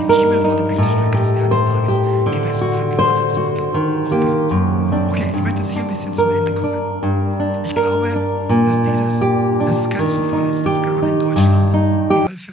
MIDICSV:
0, 0, Header, 1, 2, 480
1, 0, Start_track
1, 0, Key_signature, -2, "minor"
1, 0, Tempo, 704225
1, 541, Time_signature, 2, 2, 24, 8
1, 1028, Tempo, 737101
1, 2468, Tempo, 780234
1, 2948, Tempo, 846262
1, 4388, Tempo, 729927
1, 6308, Tempo, 713436
1, 7863, End_track
2, 0, Start_track
2, 0, Title_t, "Nylon-string guitar"
2, 0, Program_c, 0, 24
2, 0, Note_on_c, 0, 43, 61
2, 0, Note_on_c, 0, 63, 52
2, 63, Note_on_c, 0, 70, 72
2, 294, Note_off_c, 0, 63, 0
2, 302, Note_on_c, 0, 63, 53
2, 444, Note_off_c, 0, 70, 0
2, 523, Note_off_c, 0, 43, 0
2, 534, Note_on_c, 0, 45, 64
2, 539, Note_off_c, 0, 63, 0
2, 779, Note_on_c, 0, 67, 54
2, 1031, Note_on_c, 0, 72, 74
2, 1264, Note_off_c, 0, 67, 0
2, 1272, Note_on_c, 0, 67, 53
2, 1416, Note_off_c, 0, 72, 0
2, 1482, Note_off_c, 0, 45, 0
2, 1512, Note_off_c, 0, 67, 0
2, 1518, Note_on_c, 0, 50, 63
2, 1748, Note_on_c, 0, 66, 51
2, 1990, Note_on_c, 0, 72, 73
2, 2231, Note_off_c, 0, 66, 0
2, 2239, Note_on_c, 0, 66, 49
2, 2373, Note_off_c, 0, 72, 0
2, 2445, Note_off_c, 0, 50, 0
2, 2474, Note_off_c, 0, 66, 0
2, 2483, Note_on_c, 0, 51, 56
2, 2708, Note_on_c, 0, 58, 44
2, 2713, Note_on_c, 0, 67, 57
2, 2926, Note_off_c, 0, 58, 0
2, 2929, Note_off_c, 0, 67, 0
2, 2940, Note_off_c, 0, 51, 0
2, 2953, Note_on_c, 0, 42, 54
2, 3186, Note_on_c, 0, 60, 37
2, 3187, Note_on_c, 0, 62, 54
2, 3405, Note_off_c, 0, 60, 0
2, 3405, Note_off_c, 0, 62, 0
2, 3415, Note_off_c, 0, 42, 0
2, 3423, Note_on_c, 0, 43, 48
2, 3663, Note_on_c, 0, 62, 38
2, 3903, Note_on_c, 0, 70, 51
2, 4152, Note_off_c, 0, 62, 0
2, 4159, Note_on_c, 0, 62, 38
2, 4292, Note_off_c, 0, 70, 0
2, 4361, Note_off_c, 0, 43, 0
2, 4382, Note_on_c, 0, 43, 57
2, 4388, Note_off_c, 0, 62, 0
2, 4623, Note_on_c, 0, 62, 49
2, 4865, Note_on_c, 0, 70, 63
2, 5116, Note_off_c, 0, 62, 0
2, 5124, Note_on_c, 0, 62, 46
2, 5253, Note_off_c, 0, 70, 0
2, 5324, Note_off_c, 0, 43, 0
2, 5345, Note_on_c, 0, 46, 63
2, 5356, Note_off_c, 0, 62, 0
2, 5596, Note_on_c, 0, 62, 48
2, 5819, Note_on_c, 0, 67, 63
2, 6065, Note_off_c, 0, 62, 0
2, 6073, Note_on_c, 0, 62, 47
2, 6207, Note_off_c, 0, 67, 0
2, 6277, Note_off_c, 0, 46, 0
2, 6309, Note_off_c, 0, 62, 0
2, 6327, Note_on_c, 0, 51, 64
2, 6556, Note_on_c, 0, 63, 50
2, 6780, Note_on_c, 0, 67, 74
2, 7017, Note_off_c, 0, 63, 0
2, 7025, Note_on_c, 0, 63, 48
2, 7163, Note_off_c, 0, 67, 0
2, 7243, Note_off_c, 0, 51, 0
2, 7250, Note_on_c, 0, 43, 63
2, 7264, Note_off_c, 0, 63, 0
2, 7505, Note_on_c, 0, 63, 55
2, 7751, Note_on_c, 0, 67, 77
2, 7863, Note_off_c, 0, 43, 0
2, 7863, Note_off_c, 0, 63, 0
2, 7863, Note_off_c, 0, 67, 0
2, 7863, End_track
0, 0, End_of_file